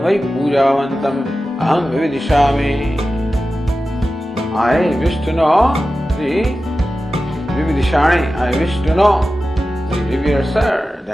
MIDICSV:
0, 0, Header, 1, 5, 480
1, 0, Start_track
1, 0, Key_signature, 3, "major"
1, 0, Tempo, 691962
1, 1594, Time_signature, 4, 2, 24, 8
1, 7420, End_track
2, 0, Start_track
2, 0, Title_t, "Steel-string acoustic guitar"
2, 0, Program_c, 0, 25
2, 49, Note_on_c, 0, 73, 44
2, 54, Note_on_c, 0, 66, 42
2, 60, Note_on_c, 0, 62, 42
2, 69, Note_on_c, 0, 59, 38
2, 147, Note_off_c, 0, 59, 0
2, 149, Note_off_c, 0, 62, 0
2, 151, Note_on_c, 0, 47, 75
2, 153, Note_on_c, 0, 54, 64
2, 154, Note_off_c, 0, 66, 0
2, 154, Note_off_c, 0, 73, 0
2, 156, Note_on_c, 0, 59, 67
2, 158, Note_on_c, 0, 62, 72
2, 162, Note_on_c, 0, 73, 78
2, 163, Note_on_c, 0, 66, 73
2, 379, Note_off_c, 0, 59, 0
2, 385, Note_off_c, 0, 62, 0
2, 388, Note_on_c, 0, 59, 56
2, 392, Note_off_c, 0, 47, 0
2, 393, Note_on_c, 0, 62, 62
2, 394, Note_off_c, 0, 54, 0
2, 394, Note_off_c, 0, 66, 0
2, 398, Note_off_c, 0, 73, 0
2, 402, Note_on_c, 0, 66, 68
2, 408, Note_on_c, 0, 73, 68
2, 509, Note_off_c, 0, 73, 0
2, 512, Note_off_c, 0, 66, 0
2, 517, Note_on_c, 0, 73, 44
2, 520, Note_on_c, 0, 66, 45
2, 521, Note_off_c, 0, 62, 0
2, 523, Note_off_c, 0, 59, 0
2, 530, Note_on_c, 0, 62, 37
2, 534, Note_on_c, 0, 59, 35
2, 618, Note_off_c, 0, 59, 0
2, 621, Note_off_c, 0, 62, 0
2, 621, Note_on_c, 0, 56, 56
2, 629, Note_off_c, 0, 73, 0
2, 630, Note_off_c, 0, 66, 0
2, 630, Note_on_c, 0, 62, 55
2, 633, Note_on_c, 0, 59, 54
2, 642, Note_on_c, 0, 71, 63
2, 746, Note_off_c, 0, 71, 0
2, 752, Note_off_c, 0, 59, 0
2, 754, Note_on_c, 0, 71, 54
2, 757, Note_off_c, 0, 62, 0
2, 759, Note_off_c, 0, 56, 0
2, 761, Note_on_c, 0, 59, 48
2, 765, Note_on_c, 0, 62, 41
2, 775, Note_on_c, 0, 56, 40
2, 859, Note_off_c, 0, 56, 0
2, 866, Note_off_c, 0, 62, 0
2, 868, Note_off_c, 0, 71, 0
2, 868, Note_on_c, 0, 56, 63
2, 871, Note_off_c, 0, 59, 0
2, 875, Note_on_c, 0, 62, 61
2, 883, Note_on_c, 0, 59, 58
2, 888, Note_on_c, 0, 71, 65
2, 991, Note_off_c, 0, 71, 0
2, 999, Note_on_c, 0, 71, 49
2, 1000, Note_off_c, 0, 59, 0
2, 1003, Note_off_c, 0, 56, 0
2, 1004, Note_off_c, 0, 62, 0
2, 1009, Note_on_c, 0, 59, 44
2, 1012, Note_on_c, 0, 62, 43
2, 1018, Note_on_c, 0, 56, 38
2, 1103, Note_off_c, 0, 56, 0
2, 1104, Note_on_c, 0, 40, 72
2, 1107, Note_off_c, 0, 62, 0
2, 1109, Note_off_c, 0, 59, 0
2, 1109, Note_on_c, 0, 52, 74
2, 1111, Note_off_c, 0, 71, 0
2, 1112, Note_on_c, 0, 56, 68
2, 1115, Note_on_c, 0, 62, 74
2, 1117, Note_on_c, 0, 59, 75
2, 1120, Note_on_c, 0, 71, 89
2, 1333, Note_off_c, 0, 56, 0
2, 1342, Note_on_c, 0, 56, 51
2, 1343, Note_off_c, 0, 62, 0
2, 1348, Note_off_c, 0, 59, 0
2, 1349, Note_off_c, 0, 40, 0
2, 1351, Note_off_c, 0, 52, 0
2, 1351, Note_on_c, 0, 62, 50
2, 1353, Note_off_c, 0, 71, 0
2, 1356, Note_on_c, 0, 59, 56
2, 1362, Note_on_c, 0, 71, 56
2, 1471, Note_off_c, 0, 71, 0
2, 1479, Note_off_c, 0, 59, 0
2, 1479, Note_on_c, 0, 71, 50
2, 1480, Note_off_c, 0, 56, 0
2, 1484, Note_off_c, 0, 62, 0
2, 1487, Note_on_c, 0, 59, 46
2, 1493, Note_on_c, 0, 62, 42
2, 1499, Note_on_c, 0, 56, 44
2, 1585, Note_on_c, 0, 45, 76
2, 1586, Note_off_c, 0, 59, 0
2, 1590, Note_off_c, 0, 56, 0
2, 1590, Note_off_c, 0, 71, 0
2, 1591, Note_off_c, 0, 62, 0
2, 1593, Note_on_c, 0, 57, 68
2, 1594, Note_on_c, 0, 59, 80
2, 1598, Note_on_c, 0, 64, 79
2, 1602, Note_on_c, 0, 69, 90
2, 1946, Note_off_c, 0, 69, 0
2, 1955, Note_on_c, 0, 69, 50
2, 1958, Note_off_c, 0, 64, 0
2, 1962, Note_off_c, 0, 45, 0
2, 1966, Note_off_c, 0, 57, 0
2, 1966, Note_off_c, 0, 59, 0
2, 1966, Note_on_c, 0, 64, 42
2, 1974, Note_on_c, 0, 59, 40
2, 2066, Note_off_c, 0, 59, 0
2, 2066, Note_on_c, 0, 45, 68
2, 2068, Note_off_c, 0, 69, 0
2, 2069, Note_off_c, 0, 64, 0
2, 2072, Note_on_c, 0, 57, 73
2, 2074, Note_on_c, 0, 59, 71
2, 2077, Note_on_c, 0, 64, 66
2, 2080, Note_on_c, 0, 69, 79
2, 2299, Note_off_c, 0, 57, 0
2, 2306, Note_off_c, 0, 59, 0
2, 2307, Note_on_c, 0, 57, 68
2, 2310, Note_off_c, 0, 45, 0
2, 2310, Note_off_c, 0, 64, 0
2, 2314, Note_on_c, 0, 59, 66
2, 2317, Note_off_c, 0, 69, 0
2, 2319, Note_on_c, 0, 64, 62
2, 2327, Note_on_c, 0, 69, 71
2, 2435, Note_off_c, 0, 69, 0
2, 2442, Note_off_c, 0, 57, 0
2, 2443, Note_on_c, 0, 69, 45
2, 2446, Note_off_c, 0, 59, 0
2, 2448, Note_off_c, 0, 64, 0
2, 2455, Note_on_c, 0, 64, 40
2, 2463, Note_on_c, 0, 59, 37
2, 2669, Note_off_c, 0, 69, 0
2, 2678, Note_on_c, 0, 69, 55
2, 2684, Note_off_c, 0, 64, 0
2, 2693, Note_on_c, 0, 64, 51
2, 2694, Note_off_c, 0, 59, 0
2, 2704, Note_on_c, 0, 59, 48
2, 2781, Note_off_c, 0, 59, 0
2, 2786, Note_on_c, 0, 57, 62
2, 2789, Note_on_c, 0, 59, 65
2, 2790, Note_off_c, 0, 64, 0
2, 2790, Note_off_c, 0, 69, 0
2, 2799, Note_on_c, 0, 64, 62
2, 2804, Note_on_c, 0, 69, 63
2, 3021, Note_off_c, 0, 57, 0
2, 3022, Note_on_c, 0, 45, 75
2, 3024, Note_off_c, 0, 59, 0
2, 3028, Note_off_c, 0, 64, 0
2, 3029, Note_on_c, 0, 57, 87
2, 3030, Note_off_c, 0, 69, 0
2, 3032, Note_on_c, 0, 59, 70
2, 3037, Note_on_c, 0, 64, 85
2, 3039, Note_on_c, 0, 69, 86
2, 3144, Note_off_c, 0, 69, 0
2, 3152, Note_on_c, 0, 69, 59
2, 3157, Note_off_c, 0, 64, 0
2, 3160, Note_off_c, 0, 45, 0
2, 3163, Note_off_c, 0, 57, 0
2, 3165, Note_off_c, 0, 59, 0
2, 3166, Note_on_c, 0, 64, 47
2, 3172, Note_on_c, 0, 59, 44
2, 3267, Note_off_c, 0, 69, 0
2, 3271, Note_on_c, 0, 50, 63
2, 3271, Note_on_c, 0, 54, 61
2, 3273, Note_off_c, 0, 59, 0
2, 3274, Note_off_c, 0, 64, 0
2, 3277, Note_on_c, 0, 62, 71
2, 3282, Note_on_c, 0, 59, 78
2, 3284, Note_on_c, 0, 69, 80
2, 3875, Note_off_c, 0, 69, 0
2, 3878, Note_on_c, 0, 69, 51
2, 3880, Note_off_c, 0, 59, 0
2, 3885, Note_off_c, 0, 50, 0
2, 3888, Note_off_c, 0, 62, 0
2, 3888, Note_on_c, 0, 59, 48
2, 3899, Note_on_c, 0, 62, 42
2, 3988, Note_off_c, 0, 62, 0
2, 3990, Note_off_c, 0, 54, 0
2, 3990, Note_off_c, 0, 59, 0
2, 3990, Note_off_c, 0, 69, 0
2, 3990, Note_on_c, 0, 50, 64
2, 3993, Note_on_c, 0, 54, 66
2, 3997, Note_on_c, 0, 62, 84
2, 3998, Note_on_c, 0, 59, 78
2, 4004, Note_on_c, 0, 69, 82
2, 4216, Note_off_c, 0, 54, 0
2, 4224, Note_on_c, 0, 54, 65
2, 4226, Note_off_c, 0, 62, 0
2, 4231, Note_off_c, 0, 59, 0
2, 4232, Note_off_c, 0, 50, 0
2, 4234, Note_on_c, 0, 62, 69
2, 4236, Note_off_c, 0, 69, 0
2, 4239, Note_on_c, 0, 59, 64
2, 4245, Note_on_c, 0, 69, 64
2, 4353, Note_off_c, 0, 69, 0
2, 4361, Note_off_c, 0, 54, 0
2, 4362, Note_on_c, 0, 69, 52
2, 4364, Note_off_c, 0, 59, 0
2, 4366, Note_off_c, 0, 62, 0
2, 4372, Note_on_c, 0, 59, 47
2, 4384, Note_on_c, 0, 62, 45
2, 4590, Note_off_c, 0, 69, 0
2, 4599, Note_on_c, 0, 69, 55
2, 4604, Note_off_c, 0, 59, 0
2, 4611, Note_off_c, 0, 62, 0
2, 4613, Note_on_c, 0, 59, 50
2, 4619, Note_on_c, 0, 62, 49
2, 4704, Note_off_c, 0, 62, 0
2, 4704, Note_on_c, 0, 54, 58
2, 4711, Note_off_c, 0, 69, 0
2, 4712, Note_off_c, 0, 59, 0
2, 4713, Note_on_c, 0, 62, 63
2, 4720, Note_on_c, 0, 59, 64
2, 4726, Note_on_c, 0, 69, 64
2, 4942, Note_off_c, 0, 54, 0
2, 4945, Note_off_c, 0, 62, 0
2, 4948, Note_on_c, 0, 50, 72
2, 4949, Note_off_c, 0, 59, 0
2, 4950, Note_off_c, 0, 69, 0
2, 4950, Note_on_c, 0, 54, 92
2, 4953, Note_on_c, 0, 62, 83
2, 4958, Note_on_c, 0, 59, 87
2, 4959, Note_on_c, 0, 69, 100
2, 5069, Note_off_c, 0, 69, 0
2, 5078, Note_on_c, 0, 69, 59
2, 5082, Note_off_c, 0, 59, 0
2, 5083, Note_off_c, 0, 50, 0
2, 5084, Note_off_c, 0, 54, 0
2, 5086, Note_off_c, 0, 62, 0
2, 5090, Note_on_c, 0, 59, 51
2, 5099, Note_on_c, 0, 62, 49
2, 5190, Note_off_c, 0, 69, 0
2, 5190, Note_on_c, 0, 49, 59
2, 5191, Note_on_c, 0, 54, 78
2, 5193, Note_off_c, 0, 59, 0
2, 5194, Note_off_c, 0, 62, 0
2, 5196, Note_on_c, 0, 66, 83
2, 5197, Note_on_c, 0, 61, 80
2, 5203, Note_on_c, 0, 69, 81
2, 5793, Note_off_c, 0, 69, 0
2, 5801, Note_on_c, 0, 69, 58
2, 5804, Note_off_c, 0, 49, 0
2, 5808, Note_off_c, 0, 66, 0
2, 5811, Note_on_c, 0, 66, 45
2, 5821, Note_off_c, 0, 61, 0
2, 5824, Note_on_c, 0, 61, 46
2, 5910, Note_off_c, 0, 61, 0
2, 5912, Note_off_c, 0, 69, 0
2, 5913, Note_on_c, 0, 49, 74
2, 5914, Note_off_c, 0, 54, 0
2, 5914, Note_off_c, 0, 66, 0
2, 5917, Note_on_c, 0, 54, 82
2, 5919, Note_on_c, 0, 61, 85
2, 5923, Note_on_c, 0, 66, 71
2, 5926, Note_on_c, 0, 69, 80
2, 6145, Note_off_c, 0, 54, 0
2, 6153, Note_off_c, 0, 61, 0
2, 6153, Note_on_c, 0, 54, 63
2, 6154, Note_off_c, 0, 49, 0
2, 6159, Note_off_c, 0, 66, 0
2, 6160, Note_off_c, 0, 69, 0
2, 6161, Note_on_c, 0, 61, 64
2, 6168, Note_on_c, 0, 66, 68
2, 6176, Note_on_c, 0, 69, 76
2, 6282, Note_off_c, 0, 69, 0
2, 6286, Note_off_c, 0, 54, 0
2, 6290, Note_off_c, 0, 61, 0
2, 6291, Note_on_c, 0, 69, 43
2, 6294, Note_off_c, 0, 66, 0
2, 6302, Note_on_c, 0, 66, 50
2, 6312, Note_on_c, 0, 61, 42
2, 6515, Note_off_c, 0, 69, 0
2, 6524, Note_on_c, 0, 69, 60
2, 6528, Note_off_c, 0, 66, 0
2, 6536, Note_on_c, 0, 66, 49
2, 6537, Note_off_c, 0, 61, 0
2, 6545, Note_on_c, 0, 61, 51
2, 6630, Note_off_c, 0, 61, 0
2, 6630, Note_on_c, 0, 54, 71
2, 6633, Note_off_c, 0, 69, 0
2, 6638, Note_on_c, 0, 61, 61
2, 6640, Note_off_c, 0, 66, 0
2, 6648, Note_on_c, 0, 66, 75
2, 6652, Note_on_c, 0, 69, 75
2, 6861, Note_off_c, 0, 54, 0
2, 6865, Note_on_c, 0, 49, 73
2, 6868, Note_off_c, 0, 61, 0
2, 6870, Note_on_c, 0, 54, 82
2, 6872, Note_off_c, 0, 66, 0
2, 6873, Note_off_c, 0, 69, 0
2, 6876, Note_on_c, 0, 61, 75
2, 6880, Note_on_c, 0, 66, 83
2, 6882, Note_on_c, 0, 69, 84
2, 7002, Note_off_c, 0, 49, 0
2, 7002, Note_off_c, 0, 69, 0
2, 7004, Note_off_c, 0, 54, 0
2, 7007, Note_off_c, 0, 61, 0
2, 7010, Note_off_c, 0, 66, 0
2, 7010, Note_on_c, 0, 69, 63
2, 7021, Note_on_c, 0, 66, 58
2, 7030, Note_on_c, 0, 61, 57
2, 7112, Note_on_c, 0, 47, 64
2, 7116, Note_off_c, 0, 66, 0
2, 7117, Note_off_c, 0, 69, 0
2, 7117, Note_on_c, 0, 59, 77
2, 7118, Note_on_c, 0, 54, 70
2, 7122, Note_off_c, 0, 61, 0
2, 7124, Note_on_c, 0, 66, 80
2, 7125, Note_on_c, 0, 62, 74
2, 7129, Note_on_c, 0, 73, 84
2, 7420, Note_off_c, 0, 47, 0
2, 7420, Note_off_c, 0, 54, 0
2, 7420, Note_off_c, 0, 59, 0
2, 7420, Note_off_c, 0, 62, 0
2, 7420, Note_off_c, 0, 66, 0
2, 7420, Note_off_c, 0, 73, 0
2, 7420, End_track
3, 0, Start_track
3, 0, Title_t, "Five-string banjo"
3, 0, Program_c, 1, 105
3, 0, Note_on_c, 1, 50, 56
3, 0, Note_on_c, 1, 61, 52
3, 152, Note_on_c, 1, 66, 53
3, 383, Note_off_c, 1, 61, 0
3, 392, Note_on_c, 1, 61, 53
3, 623, Note_off_c, 1, 50, 0
3, 632, Note_on_c, 1, 50, 62
3, 685, Note_off_c, 1, 61, 0
3, 686, Note_off_c, 1, 66, 0
3, 871, Note_on_c, 1, 59, 56
3, 1114, Note_on_c, 1, 56, 47
3, 1359, Note_on_c, 1, 64, 54
3, 1594, Note_off_c, 1, 50, 0
3, 1597, Note_on_c, 1, 52, 56
3, 1647, Note_off_c, 1, 56, 0
3, 1838, Note_on_c, 1, 57, 56
3, 1859, Note_off_c, 1, 59, 0
3, 2077, Note_on_c, 1, 59, 48
3, 2313, Note_off_c, 1, 57, 0
3, 2316, Note_on_c, 1, 57, 49
3, 2331, Note_off_c, 1, 64, 0
3, 2560, Note_on_c, 1, 64, 54
3, 2787, Note_off_c, 1, 59, 0
3, 2790, Note_on_c, 1, 59, 55
3, 3024, Note_off_c, 1, 64, 0
3, 3032, Note_on_c, 1, 64, 54
3, 3264, Note_off_c, 1, 52, 0
3, 3267, Note_on_c, 1, 50, 74
3, 3326, Note_off_c, 1, 64, 0
3, 3328, Note_off_c, 1, 57, 0
3, 3495, Note_off_c, 1, 50, 0
3, 3504, Note_on_c, 1, 50, 61
3, 3749, Note_on_c, 1, 57, 49
3, 3770, Note_off_c, 1, 59, 0
3, 3988, Note_on_c, 1, 59, 56
3, 4226, Note_off_c, 1, 57, 0
3, 4229, Note_on_c, 1, 57, 62
3, 4464, Note_on_c, 1, 66, 58
3, 4701, Note_off_c, 1, 59, 0
3, 4710, Note_on_c, 1, 59, 58
3, 4946, Note_off_c, 1, 66, 0
3, 4949, Note_on_c, 1, 66, 56
3, 5188, Note_off_c, 1, 50, 0
3, 5191, Note_on_c, 1, 54, 67
3, 5244, Note_off_c, 1, 57, 0
3, 5245, Note_off_c, 1, 59, 0
3, 5425, Note_off_c, 1, 54, 0
3, 5428, Note_on_c, 1, 54, 61
3, 5674, Note_on_c, 1, 57, 62
3, 5920, Note_off_c, 1, 66, 0
3, 5920, Note_on_c, 1, 61, 57
3, 6154, Note_off_c, 1, 57, 0
3, 6164, Note_on_c, 1, 57, 55
3, 6401, Note_on_c, 1, 66, 65
3, 6641, Note_off_c, 1, 57, 0
3, 6644, Note_off_c, 1, 61, 0
3, 6644, Note_on_c, 1, 61, 64
3, 6876, Note_off_c, 1, 66, 0
3, 6876, Note_on_c, 1, 66, 65
3, 7110, Note_off_c, 1, 54, 0
3, 7113, Note_on_c, 1, 50, 78
3, 7350, Note_off_c, 1, 50, 0
3, 7358, Note_on_c, 1, 50, 73
3, 7379, Note_off_c, 1, 61, 0
3, 7420, Note_off_c, 1, 50, 0
3, 7420, Note_off_c, 1, 66, 0
3, 7420, End_track
4, 0, Start_track
4, 0, Title_t, "Upright bass"
4, 0, Program_c, 2, 32
4, 1591, Note_on_c, 2, 33, 84
4, 1936, Note_off_c, 2, 33, 0
4, 1968, Note_on_c, 2, 33, 89
4, 2287, Note_off_c, 2, 33, 0
4, 2310, Note_on_c, 2, 33, 85
4, 2764, Note_off_c, 2, 33, 0
4, 2791, Note_on_c, 2, 40, 70
4, 3245, Note_off_c, 2, 40, 0
4, 3273, Note_on_c, 2, 38, 104
4, 3726, Note_off_c, 2, 38, 0
4, 3887, Note_on_c, 2, 38, 85
4, 4207, Note_off_c, 2, 38, 0
4, 4231, Note_on_c, 2, 38, 82
4, 4685, Note_off_c, 2, 38, 0
4, 4713, Note_on_c, 2, 33, 75
4, 5166, Note_off_c, 2, 33, 0
4, 5195, Note_on_c, 2, 37, 91
4, 5779, Note_off_c, 2, 37, 0
4, 5808, Note_on_c, 2, 37, 92
4, 6127, Note_off_c, 2, 37, 0
4, 6154, Note_on_c, 2, 37, 88
4, 6607, Note_off_c, 2, 37, 0
4, 6637, Note_on_c, 2, 37, 74
4, 7088, Note_off_c, 2, 37, 0
4, 7118, Note_on_c, 2, 35, 91
4, 7420, Note_off_c, 2, 35, 0
4, 7420, End_track
5, 0, Start_track
5, 0, Title_t, "Drums"
5, 1592, Note_on_c, 9, 36, 90
5, 1594, Note_on_c, 9, 49, 89
5, 1661, Note_off_c, 9, 36, 0
5, 1663, Note_off_c, 9, 49, 0
5, 1731, Note_on_c, 9, 82, 38
5, 1801, Note_off_c, 9, 82, 0
5, 1963, Note_on_c, 9, 82, 45
5, 2032, Note_off_c, 9, 82, 0
5, 2062, Note_on_c, 9, 82, 68
5, 2070, Note_on_c, 9, 37, 90
5, 2131, Note_off_c, 9, 82, 0
5, 2140, Note_off_c, 9, 37, 0
5, 2203, Note_on_c, 9, 82, 39
5, 2273, Note_off_c, 9, 82, 0
5, 2309, Note_on_c, 9, 36, 75
5, 2312, Note_on_c, 9, 82, 49
5, 2379, Note_off_c, 9, 36, 0
5, 2382, Note_off_c, 9, 82, 0
5, 2436, Note_on_c, 9, 82, 48
5, 2506, Note_off_c, 9, 82, 0
5, 2549, Note_on_c, 9, 82, 66
5, 2550, Note_on_c, 9, 36, 89
5, 2619, Note_off_c, 9, 36, 0
5, 2619, Note_off_c, 9, 82, 0
5, 2675, Note_on_c, 9, 82, 51
5, 2744, Note_off_c, 9, 82, 0
5, 2786, Note_on_c, 9, 82, 47
5, 2790, Note_on_c, 9, 36, 79
5, 2856, Note_off_c, 9, 82, 0
5, 2859, Note_off_c, 9, 36, 0
5, 2921, Note_on_c, 9, 82, 54
5, 2991, Note_off_c, 9, 82, 0
5, 3031, Note_on_c, 9, 37, 94
5, 3031, Note_on_c, 9, 82, 52
5, 3100, Note_off_c, 9, 37, 0
5, 3101, Note_off_c, 9, 82, 0
5, 3163, Note_on_c, 9, 82, 43
5, 3233, Note_off_c, 9, 82, 0
5, 3275, Note_on_c, 9, 82, 45
5, 3345, Note_off_c, 9, 82, 0
5, 3411, Note_on_c, 9, 82, 54
5, 3480, Note_off_c, 9, 82, 0
5, 3508, Note_on_c, 9, 82, 73
5, 3509, Note_on_c, 9, 36, 92
5, 3577, Note_off_c, 9, 82, 0
5, 3579, Note_off_c, 9, 36, 0
5, 3643, Note_on_c, 9, 82, 46
5, 3713, Note_off_c, 9, 82, 0
5, 3879, Note_on_c, 9, 82, 43
5, 3948, Note_off_c, 9, 82, 0
5, 3981, Note_on_c, 9, 82, 66
5, 3989, Note_on_c, 9, 37, 95
5, 4050, Note_off_c, 9, 82, 0
5, 4059, Note_off_c, 9, 37, 0
5, 4123, Note_on_c, 9, 82, 38
5, 4193, Note_off_c, 9, 82, 0
5, 4230, Note_on_c, 9, 36, 80
5, 4236, Note_on_c, 9, 82, 47
5, 4299, Note_off_c, 9, 36, 0
5, 4305, Note_off_c, 9, 82, 0
5, 4358, Note_on_c, 9, 82, 51
5, 4427, Note_off_c, 9, 82, 0
5, 4469, Note_on_c, 9, 36, 86
5, 4472, Note_on_c, 9, 82, 63
5, 4539, Note_off_c, 9, 36, 0
5, 4541, Note_off_c, 9, 82, 0
5, 4598, Note_on_c, 9, 82, 46
5, 4667, Note_off_c, 9, 82, 0
5, 4711, Note_on_c, 9, 36, 83
5, 4780, Note_off_c, 9, 36, 0
5, 4843, Note_on_c, 9, 82, 52
5, 4913, Note_off_c, 9, 82, 0
5, 4948, Note_on_c, 9, 37, 94
5, 4949, Note_on_c, 9, 82, 54
5, 5017, Note_off_c, 9, 37, 0
5, 5018, Note_off_c, 9, 82, 0
5, 5079, Note_on_c, 9, 82, 45
5, 5148, Note_off_c, 9, 82, 0
5, 5330, Note_on_c, 9, 82, 51
5, 5399, Note_off_c, 9, 82, 0
5, 5429, Note_on_c, 9, 82, 72
5, 5432, Note_on_c, 9, 36, 102
5, 5499, Note_off_c, 9, 82, 0
5, 5502, Note_off_c, 9, 36, 0
5, 5573, Note_on_c, 9, 82, 50
5, 5643, Note_off_c, 9, 82, 0
5, 5675, Note_on_c, 9, 82, 65
5, 5744, Note_off_c, 9, 82, 0
5, 5805, Note_on_c, 9, 82, 42
5, 5807, Note_on_c, 9, 37, 30
5, 5875, Note_off_c, 9, 82, 0
5, 5877, Note_off_c, 9, 37, 0
5, 5908, Note_on_c, 9, 82, 74
5, 5917, Note_on_c, 9, 37, 94
5, 5978, Note_off_c, 9, 82, 0
5, 5986, Note_off_c, 9, 37, 0
5, 6049, Note_on_c, 9, 82, 43
5, 6119, Note_off_c, 9, 82, 0
5, 6156, Note_on_c, 9, 36, 77
5, 6225, Note_off_c, 9, 36, 0
5, 6288, Note_on_c, 9, 82, 53
5, 6358, Note_off_c, 9, 82, 0
5, 6396, Note_on_c, 9, 36, 82
5, 6401, Note_on_c, 9, 82, 72
5, 6466, Note_off_c, 9, 36, 0
5, 6471, Note_off_c, 9, 82, 0
5, 6529, Note_on_c, 9, 82, 48
5, 6598, Note_off_c, 9, 82, 0
5, 6638, Note_on_c, 9, 36, 88
5, 6707, Note_off_c, 9, 36, 0
5, 6768, Note_on_c, 9, 82, 47
5, 6837, Note_off_c, 9, 82, 0
5, 6885, Note_on_c, 9, 37, 86
5, 6886, Note_on_c, 9, 82, 51
5, 6954, Note_off_c, 9, 37, 0
5, 6955, Note_off_c, 9, 82, 0
5, 7011, Note_on_c, 9, 82, 48
5, 7080, Note_off_c, 9, 82, 0
5, 7129, Note_on_c, 9, 82, 43
5, 7198, Note_off_c, 9, 82, 0
5, 7262, Note_on_c, 9, 82, 52
5, 7331, Note_off_c, 9, 82, 0
5, 7361, Note_on_c, 9, 36, 101
5, 7365, Note_on_c, 9, 82, 77
5, 7420, Note_off_c, 9, 36, 0
5, 7420, Note_off_c, 9, 82, 0
5, 7420, End_track
0, 0, End_of_file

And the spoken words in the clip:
वही पूजावंतम अहम विविदिशा में I wish know the विविदिशाणी I know the the